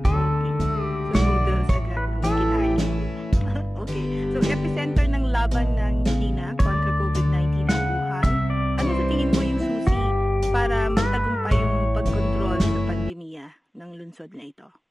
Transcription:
0.05 D2 D3 A4, kick, closed hi-hat
0.59 C#2 A3 D4 F#4, closed hi-hat
0.83 G4
1.13 B1 D3 A3 D4 F#4 D5, snare, closed hi-hat
1.69 A1 A2 C#5, kick, closed hi-hat
1.97 B4
2.22 E3 A3 C#4 E4 A4, closed hi-hat
2.78 E3 A3 C#4 E4, snare, closed hi-hat
3.33 G1 G2, kick, closed hi-hat
3.87 D3 G3 B3 G4, closed hi-hat
4.41 D3 G3 B3 G4, snare, closed hi-hat
4.96 A1 A2, kick, closed hi-hat
5.51 B2, closed hi-hat
6.05 C#3, snare, closed hi-hat
6.59 D2 D3 D5, kick, closed hi-hat
7.15 D3, closed hi-hat
7.69 C#3 F#5, snare, closed hi-hat
8.23 C2 C3 E5, kick, closed hi-hat
8.50 D5
8.78 E3 G3 C4 E4 C5, closed hi-hat
9.33 E3 G3 C4 E4, snare, closed hi-hat
9.60 C4 E4
9.87 G1 G2 G4, kick, closed hi-hat
10.42 F#2, closed hi-hat
10.97 G2 B4, snare, closed hi-hat
11.41 A4
11.51 A1 A2 C#5, kick, closed hi-hat
12.05 G1 E3 A3 C#4 E4, closed hi-hat
12.60 F#1 E3 A3 C#4 E4, snare, closed hi-hat

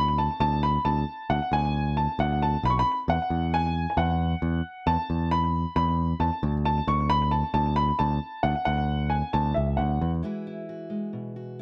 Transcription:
Already playing: D2 B5
0.18 A5
0.40 D2 A5
0.63 B5
0.85 D2 A5
1.30 D2 F#5
1.52 D2 G#5
1.97 A5
2.19 D2 F#5
2.42 A5
2.63 B1 B5
2.70 C#6
2.79 B5
3.08 E2 F#5
3.30 E2
3.54 G#5
3.90 G#5
3.97 E2 F#5
4.42 E2
4.87 E2 A5
5.10 E2
5.31 B5
5.76 E2 B5
6.20 E2 A5
6.43 D2
6.65 A5
6.87 D2 C#6
7.10 B5
7.31 A5
7.54 D2 A5
7.76 B5
7.99 D2 A5
8.43 D2 F#5
8.65 D2 F#5
9.10 G#5
9.33 D2 A5
9.54 C#2 E5
9.77 D2 F#5
10.01 E2
10.23 E3 G#3 E4 F#4 B4
10.47 E4
10.69 F#4
10.90 G#3
11.13 B2
11.36 F#4

